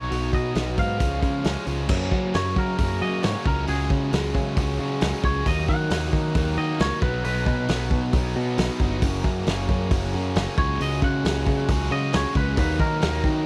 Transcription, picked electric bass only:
0.11 0.32 B1 medium
0.33 0.54 B2 medium
0.56 0.77 B1 medium
0.78 0.99 G#2 medium
1.00 1.21 C#2 medium
1.22 1.44 C#3 medium
1.45 1.56 C#2 medium
1.67 1.88 C#2 medium
1.90 2.11 F#2 medium
2.12 2.33 F#3 medium
2.35 2.55 F#2 medium
2.56 2.77 F#3 medium
2.79 3.00 F#2 medium
3.02 3.22 F#3 medium
3.24 3.34 G#2 medium
3.46 3.67 C#2 medium
3.68 3.89 C#2 medium
3.90 4.11 C#3 medium
4.13 4.34 C#2 medium
4.35 4.56 C#3 medium
4.57 4.78 C#2 loud
4.79 5.00 C#3 medium
5.02 5.12 C#2 medium
5.24 5.45 C#2 medium
5.46 5.67 D#2 medium
5.68 5.89 D#3 medium
5.90 6.11 D#2 medium
6.13 6.34 D#3 medium
6.35 6.56 D#2 loud
6.58 6.79 D#3 medium
6.80 6.91 C#2 medium
7.02 7.23 B1 medium
7.25 7.45 B1 medium
7.47 7.68 B2 medium
7.69 7.90 B1 medium
7.91 8.12 B2 medium
8.14 8.34 B1 medium
8.36 8.57 B2 medium
8.58 8.69 B1 medium
8.80 9.01 G1 medium
9.03 9.23 F#1 medium
9.24 9.45 F#2 medium
9.47 9.68 F#1 medium
9.69 9.90 F#2 medium
9.92 10.12 F#1 medium
10.14 10.35 F#2 medium
10.36 10.46 F#1 medium
10.58 10.79 C#2 medium
10.80 11.01 C#2 medium
11.02 11.23 C#3 medium
11.25 11.45 C#2 medium
11.47 11.67 C#3 medium
11.69 11.90 C#2 loud
11.91 12.12 C#3 medium
12.15 12.24 C#2 medium
12.35 12.56 C#2 medium
12.57 12.78 D#2 medium
12.80 13.01 D#3 medium
13.03 13.23 D#2 medium
13.24 13.45 D#3 medium

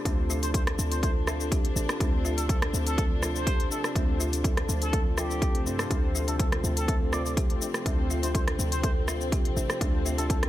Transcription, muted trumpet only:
0.43 0.50 C5 medium
0.54 0.62 C5 medium
0.91 0.99 C5 medium
1.03 1.11 C5 medium
2.38 2.45 A4 medium
2.49 2.57 A4 medium
2.87 3.06 A4 loud
3.35 3.69 C5 medium
3.71 3.79 A4 medium
3.84 3.92 A4 medium
4.82 5.01 A4 medium
5.17 5.66 G4 medium
6.28 6.35 A4 medium
6.39 6.48 A4 medium
6.77 6.96 A4 medium
7.13 7.21 D5 medium
7.25 7.33 D5 medium
8.23 8.30 C5 medium
8.34 8.43 C5 medium
8.71 8.79 C5 medium
8.83 8.91 C5 medium
10.18 10.25 A4 medium
10.30 10.38 A4 medium

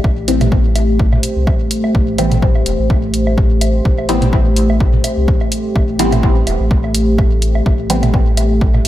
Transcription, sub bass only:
0.04 1.19 A1 loud
1.36 1.54 C2 medium
1.95 2.62 A1 loud
2.66 2.76 E1 loud
2.79 3.81 A1 loud
3.85 5.00 A1 loud
5.17 5.35 C2 medium
5.76 6.43 A1 medium
6.47 6.57 E1 loud
6.60 7.62 A1 loud
7.66 8.81 A1 loud

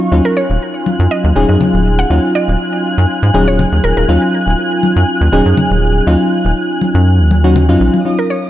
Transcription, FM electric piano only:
0.12 1.33 F#3 medium
0.12 1.33 C#4 medium
0.12 1.33 D#4 medium
0.12 1.33 F4 medium
1.36 2.07 F#3 medium
1.36 2.07 C#4 medium
1.36 2.08 D#4 medium
1.36 2.08 G#4 loud
2.10 3.31 F#3 medium
2.10 3.31 C#4 medium
2.10 3.31 D#4 medium
2.10 3.32 F4 medium
3.34 4.06 F#3 medium
3.34 4.06 C#4 medium
3.34 4.06 D#4 medium
3.34 4.06 G#4 loud
4.08 5.30 F#3 medium
4.08 5.30 C#4 medium
4.08 5.30 D#4 medium
4.08 5.30 F4 loud
5.32 6.04 F#3 medium
5.32 6.04 C#4 medium
5.32 6.04 D#4 medium
5.32 6.04 G#4 loud
6.07 7.28 F#3 medium
6.07 7.28 C#4 medium
6.07 7.28 D#4 medium
6.07 7.28 F4 loud
7.44 7.65 F#3 medium
7.44 7.65 C#4 medium
7.44 7.65 D#4 medium
7.44 7.65 F#4 loud
7.69 8.02 F#3 medium
7.69 8.03 C#4 medium
7.69 8.03 D#4 medium
7.69 8.03 F4 loud
8.05 8.49 F#3 medium
8.05 8.49 C#4 medium
8.05 8.49 D#4 medium
8.05 8.49 F4 medium

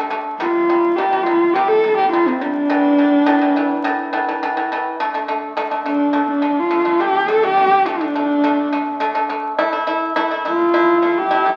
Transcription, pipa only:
0.10 0.34 D3 medium
0.10 0.34 A3 medium
0.40 0.63 C3 medium
0.40 0.63 G3 loud
0.69 0.92 C3 medium
0.69 0.92 G3 medium
0.98 1.09 C3 medium
0.98 1.09 G3 loud
1.12 1.24 C3 medium
1.12 1.23 G3 medium
1.26 1.49 C3 medium
1.26 1.49 G3 medium
1.55 1.78 C3 loud
1.55 1.78 G3 medium
1.84 1.95 C3 medium
1.84 1.95 G3 medium
1.99 2.10 C3 medium
1.99 2.10 G3 medium
2.13 2.24 C3 medium
2.13 2.24 G3 medium
2.28 2.39 C3 medium
2.28 2.39 G3 medium
2.41 2.64 C3 medium
2.41 2.64 G3 medium
2.70 2.93 A2 loud
2.70 2.93 E3 loud
2.98 3.22 A2 medium
2.98 3.21 E3 medium
3.26 3.38 A2 loud
3.26 3.38 E3 loud
3.41 3.53 A2 medium
3.41 3.53 E3 medium
3.56 3.79 A2 medium
3.56 3.79 E3 medium
3.84 4.07 A2 loud
3.84 4.08 E3 loud
4.13 4.25 A2 medium
4.13 4.25 E3 loud
4.29 4.40 A2 medium
4.29 4.39 E3 medium
4.43 4.54 A2 medium
4.43 4.54 E3 loud
4.57 4.68 A2 medium
4.57 4.68 E3 medium
4.72 4.94 A2 medium
4.72 4.95 E3 medium
5.00 5.11 D3 loud
5.00 5.11 A3 loud
5.14 5.26 D3 medium
5.14 5.26 A3 medium
5.28 5.51 D3 medium
5.28 5.51 A3 medium
5.57 5.68 D3 loud
5.57 5.68 A3 loud
5.71 5.83 D3 medium
5.71 5.83 A3 medium
5.86 6.09 D3 medium
5.86 6.09 A3 medium
6.13 6.37 D3 medium
6.13 6.37 A3 medium
6.42 6.65 D3 medium
6.42 6.65 A3 medium
6.71 6.83 D3 medium
6.71 6.83 A3 medium
6.85 6.97 D3 medium
6.85 6.97 A3 medium
7.00 7.23 D3 medium
7.00 7.23 A3 medium
7.28 7.40 D3 medium
7.28 7.40 A3 loud
7.43 7.55 D3 medium
7.43 7.55 A3 medium
7.57 7.81 D3 medium
7.57 7.80 A3 medium
7.86 7.98 D3 medium
7.86 7.98 A3 loud
8.01 8.12 D3 medium
8.01 8.12 A3 medium
8.15 8.38 D3 medium
8.15 8.38 A3 medium
8.44 8.67 D3 loud
8.44 8.67 A3 loud
8.72 8.95 D3 medium
8.72 8.95 A3 medium
9.00 9.12 D3 loud
9.00 9.12 A3 loud
9.15 9.27 D3 medium
9.15 9.27 A3 medium
9.29 9.53 D3 medium
9.29 9.53 A3 medium
9.59 9.70 A3 loud
9.59 9.70 E4 loud
9.72 9.84 A3 medium
9.72 9.84 E4 medium
9.87 10.10 A3 medium
9.87 10.10 E4 loud
10.16 10.28 A3 loud
10.16 10.27 E4 loud
10.31 10.42 A3 medium
10.31 10.42 E4 medium
10.45 10.68 A3 medium
10.45 10.68 E4 medium
10.74 10.96 A3 medium
10.74 10.96 E4 loud
11.02 11.25 A3 medium
11.02 11.25 E4 medium
11.31 11.42 A3 medium
11.31 11.42 E4 medium
11.46 11.56 A3 medium
11.46 11.56 E4 medium

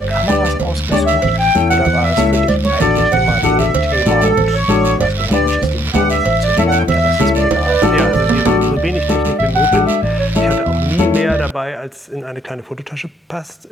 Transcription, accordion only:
0.10 0.26 E5 medium
0.27 0.57 D5 medium
0.91 0.99 D5 medium
1.06 1.36 E5 loud
1.39 1.68 G5 loud
1.70 2.03 F#5 loud
2.02 2.31 E5 loud
2.33 2.48 E5 medium
2.48 2.56 D5 medium
2.64 2.79 C#5 medium
2.80 3.12 D5 medium
3.12 3.41 F#5 loud
3.42 3.57 F#5 medium
3.60 3.92 E5 medium
3.92 4.23 D5 medium
4.23 4.55 A4 medium
4.54 4.97 C#5 medium
5.01 5.08 D5 medium
5.18 5.25 E5 medium
5.33 5.62 D5 medium
5.94 6.09 F#5 medium
6.10 6.43 E5 loud
6.43 6.57 D5 medium
6.58 6.63 E5 medium
6.67 6.78 F#5 loud
6.78 6.83 G5 loud
6.89 7.32 E5 loud
7.36 8.58 D5 medium

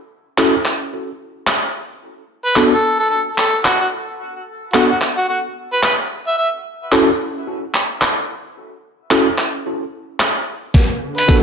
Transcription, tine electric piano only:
0.38 0.54 C#4 medium
0.38 0.54 E4 medium
0.38 0.54 F#4 medium
0.38 0.54 A4 medium
2.56 2.73 B3 medium
2.56 2.73 D4 medium
2.56 2.73 F#4 medium
2.56 2.73 A4 medium
4.74 4.91 B3 medium
4.74 4.91 D4 medium
4.74 4.91 F#4 medium
4.74 4.91 A4 medium
6.92 7.09 C#4 medium
6.92 7.09 E4 medium
6.92 7.09 F#4 medium
6.92 7.09 A4 loud
9.11 9.27 C#4 medium
9.11 9.27 E4 medium
9.11 9.27 F#4 medium
9.11 9.27 A4 medium
11.28 11.42 B3 medium
11.28 11.42 D4 medium
11.28 11.42 F#4 medium
11.28 11.42 A4 loud

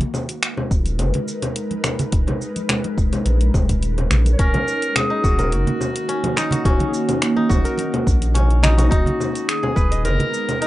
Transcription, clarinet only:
4.33 4.40 C#5 medium
4.39 4.97 A#4 loud
4.96 5.55 G#4 loud
5.53 6.40 F#4 loud
6.38 6.65 D#4 medium
6.65 6.86 F#4 medium
6.87 6.95 G#4 medium
6.94 7.50 F#4 medium
8.63 8.72 D#4 medium
8.70 8.79 F#4 medium
8.77 8.92 D#4 medium
8.90 9.50 F#4 loud
9.48 10.04 G#4 loud
10.04 10.57 A#4 loud
10.61 10.66 A#4 loud

